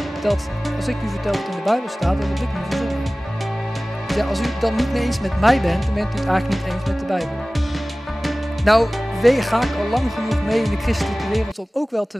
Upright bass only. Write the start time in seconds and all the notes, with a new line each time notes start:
Already playing: D2
0.50 A1
2.02 C#2
2.56 C#2
3.26 A1
4.10 C#2
4.78 C#2
5.32 C#2
6.02 A1
7.21 C#2
7.55 D2
8.08 D2
8.78 A1
9.63 D2
10.31 D2
10.84 D2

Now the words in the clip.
dat als ik u vertel wat in de Bijbel staat, dat heb ik niet verzonnen. Dus ja, als u het dan niet mee eens met mij bent, dan bent u het eigenlijk niet eens met de Bijbel. Nou, ga ik al lang genoeg mee in de christelijke wereld om ook wel te